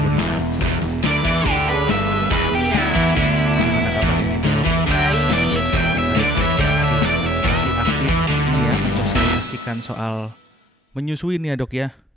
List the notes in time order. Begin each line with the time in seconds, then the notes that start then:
Already playing: D2 D3
0.18 E1 E2, snare, open hi-hat
0.39 E1 E2, open hi-hat
0.51 snare
0.61 E1 E2, kick, open hi-hat
0.82 E1 E2, open hi-hat
1.03 D2 D3 D5, snare, open hi-hat
1.07 B4
1.24 E2 E3, kick, open hi-hat
1.46 D2 D3 E4, kick, open hi-hat
1.50 G4
1.68 G#4 B4, open hi-hat
1.88 G1 G2 B4 E5, snare, open hi-hat
2.11 open hi-hat
2.22 snare
2.30 E1 E2 G#4 B4, kick, open hi-hat
2.51 E1 E2 G4, open hi-hat
2.56 D4
2.73 D2 D3, snare, open hi-hat
2.78 B3 E4
2.86 snare
2.94 E2 E3, kick, open hi-hat
3.16 D2 D3, kick, open hi-hat
3.38 open hi-hat
3.58 E1 E2, snare, open hi-hat
3.80 E1 E2, open hi-hat
3.92 snare
4.02 E1 E2, kick, open hi-hat
4.22 E1 E2, open hi-hat
4.44 D2 D3, snare, open hi-hat
4.64 E2 E3, kick, open hi-hat
4.86 D2 D3, kick, open hi-hat
4.91 E5 G5
5.10 C#5 E5, open hi-hat
5.29 E1 E2, snare, open hi-hat
5.33 B4 D5
5.51 E1 E2 C#5, open hi-hat
5.56 E5
5.72 E1 E2, kick, open hi-hat
5.77 E5 G5
5.94 E1 E2 C#5, open hi-hat
5.98 E5
6.16 D2 D3 D5, snare, open hi-hat
6.20 B4
6.36 E2 E3, kick, open hi-hat
6.41 C#5 E5
6.58 D2 D3 G5, kick, open hi-hat
6.62 E5
6.80 C#5 E5, open hi-hat
7.01 E1 E2 B4 D5, snare, open hi-hat
7.22 E1 E2 C#5 E5, open hi-hat
7.43 E1 E2, kick, open hi-hat
7.48 B4 E5
7.65 E1 E2, open hi-hat
7.86 D2 D3, snare, open hi-hat
8.08 E2 E3, kick, open hi-hat
8.28 D2 D3, snare
8.52 snare
8.71 G1 G2, snare
8.84 snare
8.95 snare
9.05 snare
9.15 E1 E2 B2 E3 B4 E5, kick, open hi-hat